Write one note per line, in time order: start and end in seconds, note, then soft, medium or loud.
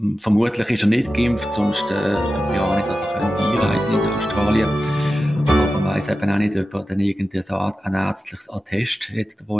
1.04 1.35 D2 soft
1.04 1.55 D3 medium
1.04 2.15 F#3 soft
1.04 1.17 A3 soft
1.04 1.17 F#4 soft
1.04 2.16 A4 soft
1.04 3.17 D5 soft
1.41 1.49 A3 soft
1.41 1.49 F#4 soft
1.41 1.48 A4 soft
1.41 1.58 A5 medium
1.59 1.77 F#4 soft
1.59 1.77 F#5 medium
1.59 1.66 F#5 soft
1.77 1.86 A3 soft
1.77 1.86 F#4 soft
1.77 1.96 B4 medium
1.77 1.95 B5 medium
1.77 1.84 B5 medium
1.96 2.13 A4 soft
1.96 2.02 A5 soft
1.96 2.14 A5 medium
2.13 2.43 D2 medium
2.13 2.43 D2 soft
2.13 2.63 D3 medium
2.13 3.20 F3 soft
2.13 2.26 B3 soft
2.13 2.26 F4 soft
2.13 2.31 A#4 medium
2.13 3.20 B4 soft
2.13 2.31 A#5 medium
2.13 2.20 A#5 medium
2.32 2.39 G#4 soft
2.32 2.49 G#5 medium
2.32 2.51 G#5 medium
2.49 2.57 B3 soft
2.49 2.57 F4 soft
2.49 2.67 G4 medium
2.49 2.67 G5 medium
2.49 2.69 G5 medium
2.66 2.85 F4 medium
2.66 2.85 F5 medium
2.66 2.87 F5 medium
2.84 2.93 B3 soft
2.84 2.93 F4 soft
2.84 2.92 G#4 medium
2.84 3.02 G#5 medium
2.84 3.04 G#5 medium
3.02 3.10 F4 medium
3.02 3.09 F5 medium
3.02 3.20 F5 medium
3.20 3.50 F#1 medium
3.20 3.50 F#2 medium
3.20 3.57 F#3 medium
3.20 3.32 D4 medium
3.20 3.29 D4 medium
3.20 3.33 F#4 medium
3.20 3.29 F#4 medium
3.20 3.28 A4 medium
3.20 3.58 A4 medium
3.20 3.58 D5 medium
3.20 3.27 A5 medium
3.20 3.26 A5 medium
3.38 3.45 D5 medium
3.38 3.56 D6 medium
3.38 3.58 D6 medium
3.56 3.87 G1 medium
3.56 3.87 G2 medium
3.56 4.32 E3 medium
3.56 3.69 B3 medium
3.56 3.65 B3 soft
3.56 3.69 E4 medium
3.56 3.64 E4 medium
3.56 4.32 G4 medium
3.56 3.95 B4 medium
3.56 3.64 C#5 medium
3.56 3.64 C#6 medium
3.56 3.74 C#6 medium
3.74 3.93 B4 medium
3.74 3.81 B5 medium
3.74 3.93 B5 medium
3.93 4.25 A1 medium
3.93 4.25 A2 medium
3.93 4.06 A3 medium
3.93 4.01 A3 soft
3.93 4.06 G4 medium
3.93 4.01 G4 soft
3.93 5.29 A4 soft
3.93 4.21 C#5 medium
3.93 3.99 C#6 medium
3.93 4.21 C#6 medium
4.21 4.31 E5 medium
4.21 4.31 E6 medium
4.21 4.26 E6 medium
4.30 4.63 D2 medium
4.30 4.38 D3 soft
4.30 5.29 D3 soft
4.30 4.45 A3 medium
4.30 5.29 F#4 medium
4.30 4.45 F#4 medium
4.30 5.09 D5 medium
4.30 5.07 D6 medium
4.39 4.46 D3 soft
4.47 4.54 D3 soft
4.63 4.70 D3 soft
4.70 4.78 D3 soft
4.70 4.78 A3 soft
4.70 4.78 F#4 soft
4.79 4.86 D3 medium
4.88 4.95 D3 medium
4.96 5.03 D3 medium
5.04 5.11 D3 medium
5.09 5.19 D3 medium
5.09 5.17 A3 soft
5.09 5.17 F#4 soft
5.20 5.27 D3 medium
5.29 5.35 D3 medium
5.37 5.44 D3 medium
5.48 5.70 D2 medium
5.48 5.64 D3 medium
5.48 5.66 D3 medium
5.48 5.70 A3 medium
5.48 5.64 A3 medium
5.48 5.70 F#4 medium
5.48 5.64 F#4 medium
5.48 5.64 A4 medium
5.48 5.70 D5 medium
5.48 5.69 D6 medium